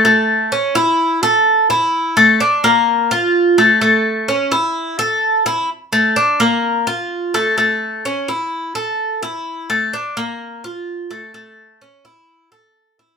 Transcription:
\new Staff \with { instrumentName = "Cuban tres" } { \time 4/4 \key d \minor \tempo 4 = 128 a4 cis'8 e'4 a'4 e'8~ | e'8 a8 d'8 bes4 f'4 a8 | a4 cis'8 e'4 a'4 e'8 | r8 a8 d'8 bes4 f'4 a8 |
a4 cis'8 e'4 a'4 e'8~ | e'8 a8 d'8 bes4 f'4 a8 | a4 cis'8 e'4 a'4 e'8 | }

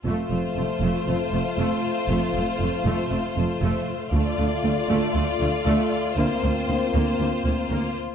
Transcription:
<<
  \new Staff \with { instrumentName = "Violin section" } { \time 4/4 \key f \major \tempo 4 = 118 c''1~ | c''1 | d''1 | c''2.~ c''8 r8 | }
  \new Staff \with { instrumentName = "Violin section" } { \time 4/4 \key f \major f'1~ | f'1 | f'1~ | f'2.~ f'8 r8 | }
  \new Staff \with { instrumentName = "French horn section" } { \time 4/4 \key f \major <a f'>1~ | <a f'>1 | <a f'>1 | <bes c'>2.~ <bes c'>8 r8 | }
  \new Staff \with { instrumentName = "Viola section" } { \time 4/4 \key f \major a8 a8 a8 a8 a8 a8 a8 r8 | a8 a8 a8 a8 a8 a8 a8 r8 | a8 a8 a8 a8 a8 a8 a8 r8 | bes8 bes8 bes8 bes8 bes8 bes8 bes8 r8 | }
  \new Staff \with { instrumentName = "Cello section" } { \clef bass \time 4/4 \key f \major f,8 f,8 f,8 f,8 f,8 f,8 f,8 r8 | f,8 f,8 f,8 f,8 f,8 f,8 f,8 r8 | d,8 d,8 d,8 d,8 d,8 d,8 d,8 r8 | d,8 d,8 d,8 d,8 d,8 d,8 d,8 r8 | }
  \new Staff \with { instrumentName = "Double bass section" } { \clef bass \time 4/4 \key f \major f,,8 f,,8 f,,8 f,,8 f,,8 f,,8 f,,8 r8 | f,,8 f,,8 f,,8 f,,8 f,,8 f,,8 f,,8 r8 | d,8 d,8 d,8 d,8 d,8 d,8 d,8 r8 | d,8 d,8 d,8 d,8 d,8 d,8 d,8 r8 | }
>>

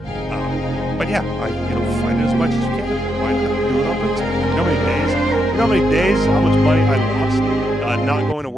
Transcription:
<<
  \new Staff \with { instrumentName = "Violin section" } { \time 6/8 \key f \dorian \tempo 4. = 43 g''16 aes''16 g''16 aes''16 g''16 aes''16 g''16 aes''16 g''16 aes''16 g''16 aes''16 | g''16 aes''16 g''16 aes''16 g''16 aes''16 g''16 aes''16 g''16 aes''16 g''16 aes''16 | c'''16 aes''16 c'''16 aes''16 c'''16 aes''16 c'''16 aes''16 c'''16 aes''16 c'''16 aes''16 | }
  \new Staff \with { instrumentName = "Violin section" } { \time 6/8 \key f \dorian <aes' f''>16 <c'' g''>16 <aes' f''>16 <c'' g''>16 <aes' f''>16 <c'' g''>16 <aes' f''>16 <c'' g''>16 <aes' f''>16 <c'' g''>16 <aes' f''>16 <c'' g''>16 | <aes' f''>16 <c'' g''>16 <aes' f''>16 <c'' g''>16 <aes' f''>16 <c'' g''>16 <aes' f''>16 <c'' g''>16 <aes' f''>16 <c'' g''>16 <aes' f''>16 <c'' g''>16 | <aes' ees''>16 c''16 <aes' ees''>16 c''16 <aes' ees''>16 c''16 <aes' ees''>16 c''16 <aes' ees''>16 c''16 <aes' ees''>16 c''16 | }
  \new Staff \with { instrumentName = "Cello section" } { \time 6/8 \key f \dorian ees'4. f'4 g'8 | aes'4. bes'4 c''16 bes'16 | aes'8 bes'8 aes'8 g'8. aes'16 f'16 g'16 | }
  \new Staff \with { instrumentName = "French horn section" } { \time 6/8 \key f \dorian << { c'2. | c'2. | c'2 d'4 | } \\ { aes2. | aes2. | aes2. | } >> }
  \new Staff \with { instrumentName = "Viola section" } { \time 6/8 \key f \dorian r4. bes4. | c'4. d'4. | c'2. | }
  \new Staff \with { instrumentName = "Double bass section" } { \clef bass \time 6/8 \key f \dorian f,,4. f,,4. | f,,4. f,,4. | aes,,4. aes,,4. | }
>>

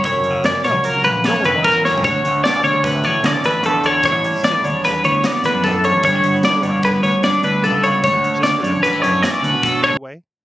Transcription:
<<
  \new Staff \with { instrumentName = "Clean electric guitar" } { \time 5/4 \key a \mixolydian \tempo 4 = 150 cis''4 d''8 cis''8 ais'8 b'8 cis''8 b'8 ais'8 cis''8 | cis''4 d''8 cis''8 b'8 cis''8 d''8 b'8 a'8 cis''8 | cis''4 d''8 cis''8 b'8 cis''8 d''8 b'8 a'8 cis''8 | cis''4 d''8 cis''8 b'8 cis''8 d''8 b'8 a'8 cis''8 |
cis''4 d''8 cis''8 b'8 cis''8 d''8 b'8 a'8 cis''8 | }
  \new Staff \with { instrumentName = "Clean electric guitar" } { \time 5/4 \key a \mixolydian << { e'8 ais8 cis'4 ais4 cis'8 e'8 e'8 ais8 | fis'8 a8 cis'4 a4 cis'8 a'8 g'8 a8 | d'8 g8 b2 b8 d'8 d'8 g8 | d'16 e'16 b8 d'4 b4 d'8 e'8 d'16 e'16 b8 |
fis'8 a8 cis'4 g16 a8. cis'8 fis'8 fis'8 a8 | } \\ { fis,4. fis4 cis4. fis,4 | d,4. d4 a,4. d,4 | a,4. d4 e,4. a,4 | g,1 g,4 |
d,4. d4 a,4. d,4 | } >> }
  \new Staff \with { instrumentName = "Picked electric bass" } { \clef bass \time 5/4 \key a \mixolydian fis,,16 fis,,8 r16 fis,,16 r16 ais,,16 cis,8. ais,,8 r8 fis,,16 e,4 fis,,16 | d,8 d,8 r8 d,16 d,8. a,,16 r16 d16 r16 a,,8 e,4 | a,,16 a,,8 r16 a,,16 r16 d,16 e,8. d,8 r8 a,,16 fis,4 a,,16 | g,,8 g,,8 r8 g,,16 g,,8. d,16 r16 g,16 r16 d,8 cis,4 |
d,16 d,8 r16 d,16 r16 fis,16 a,,8. fis,8 r8 d,16 b,4 d,16 | }
  \new DrumStaff \with { instrumentName = "Drums" } \drummode { \time 5/4 <hh bd>8 hh8 <hh sn>8 <hh sn>8 hh8 hh8 <hh sn>8 hh8 \tuplet 3/2 { <hh bd>16 r16 r16 sn16 r16 tomfh16 } | <hh bd>8 hh8 <hh sn>8 hh8 <hh bd>8 hh8 <hh sn>8 <hh sn>8 hh8 hh8 | <hh bd>8 hh8 <hh sn>8 hh8 <hh sn>8 hh8 <hh sn>8 hh8 <hh bd>8 hh8 | <hh bd>8 hh8 <hh sn>8 hh8 <hh bd>8 hh8 <hh sn>8 hh8 hh8 hh8 |
<hh bd>8 hh8 <hh sn>8 hh8 hh8 hh8 <hh sn>8 hh8 <hh bd>8 hh8 | }
>>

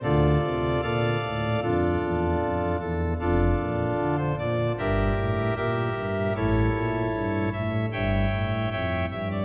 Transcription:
<<
  \new Staff \with { instrumentName = "Pipe organ" } { \time 4/4 \key d \minor \tempo 4 = 76 <f' a' d''>4 <a' d'' f''>4 <d' f' a'>4. a'8 | <d' f' a'>4~ <d' f' a'>16 c''16 d''8 <g' bes' e''>4 <g' bes' e''>4 | <e' a' cis''>4. e''8 <cis'' e'' g''>4 <cis'' e'' g''>8 e''16 d''16 | }
  \new Staff \with { instrumentName = "Pipe organ" } { \clef bass \time 4/4 \key d \minor <d, d>8 c8 bes,8 a,8 f,8 e,8 f,8 e,8 | <f,, f,>8 bes,8 d8 bes,8 <g,, g,>8 a,8 bes,8 g,8 | <a,, a,>8 bes,8 g,8 a,8 <g,, g,>8 a,8 f,8 g,8 | }
>>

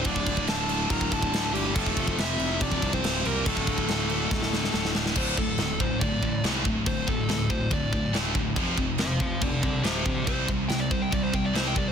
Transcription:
<<
  \new Staff \with { instrumentName = "Lead electric guitar" } { \time 4/4 \key d \minor \tempo 4 = 141 d''4 a''4 bes''8 a''4 g'8 | a'4 e''4 d''8. c''8. bes'8 | a'2.~ a'8 r8 | c''8 a'4 c''8 d''4 r4 |
c''8 a'4 c''8 d''4 r4 | r4 <c'' f''>8 <c'' f''>8 <a' d''>8 <a' d''>8 <g' c''>8 <g' c''>8 | c''8 r8 g''16 d''16 c''16 g''16 d''16 c''16 g''16 d''16 c''16 g''16 d''16 c''16 | }
  \new Staff \with { instrumentName = "Lead electric guitar" } { \time 4/4 \key d \minor d'4 a'4 bes'8 a'4 g8 | a4 e'4 d'8. c'8. bes8 | a2.~ a8 r8 | r1 |
r1 | r1 | r1 | }
  \new Staff \with { instrumentName = "Distorted electric guitar" } { \clef bass \time 4/4 \key d \minor <d, a, d>1 | <f, c f>1 | <d, a, d>1 | <d, a, d>8 <d, a,>8 <d, a,>8 <d, a,>8 <d, a,>8 <d, a,>8 <d, a, d>8 <d, a,>8 |
<d, a,>8 <d, a,>8 <d, a,>8 <d, a,>8 <d, a,>8 <d, a,>8 <d, a, d>8 <d, a,>8 | <f, c f>8 <f, c>8 <f, c>8 <f, c>8 <f, c>8 <f, c>8 <f, c f>8 <f, c>8 | <c g c'>8 <c g>8 <c g>8 <c g>8 <c g>8 <c g>8 <c g c'>8 <c g>8 | }
  \new Staff \with { instrumentName = "Picked electric bass" } { \clef bass \time 4/4 \key d \minor d,,8 d,,8 d,,4 d,,4 d,,8 g,,8 | f,,8 f,,8 f,,8 f,,8 f,,8 c,8 d,,8 c,8 | d,,8 d,,8 d,,4 d,,4 d,,8 d,,8 | d,,8 d,,8 d,,8 d,,8 d,,8 a,,8 c,8 d,,8 |
d,,8 d,,8 d,,4 d,,4 d,,8 d,,8 | f,,8 f,,8 f,,8 f,,8 f,,8 c,8 d,,8 d,,8 | c,8 c,8 c,4 c,4 c,8 c,8 | }
  \new DrumStaff \with { instrumentName = "Drums" } \drummode { \time 4/4 <cymc bd>16 bd16 <cymc bd>16 bd16 <cymc sn>8 cymc8 <cymc bd>16 bd16 <cymc bd>16 bd16 <cymc sn>8 cymc8 | <cymc bd>16 bd16 <cymc bd>16 bd16 <cymc sn>8 cymc8 <cymc bd>16 bd16 <cymc bd>16 bd16 <cymc sn>8 cymc8 | <cymc bd>16 bd16 <cymc bd>16 bd16 <cymc sn>8 cymc8 <bd sn>16 sn16 sn16 sn16 sn16 sn16 sn16 sn16 | <cymc bd>8 bd8 <cymc sn>8 bd8 <cymc bd>8 bd8 <cymc sn>8 bd8 |
<cymc bd>8 bd8 <cymc sn>8 bd8 <cymc bd>8 bd8 <cymc sn>8 bd8 | <cymc bd>8 bd8 <cymc sn>8 bd8 <cymc bd>8 bd8 <cymc sn>8 bd8 | <cymc bd>8 bd8 <cymc sn>8 bd8 <cymc bd>8 bd8 <cymc sn>8 bd8 | }
>>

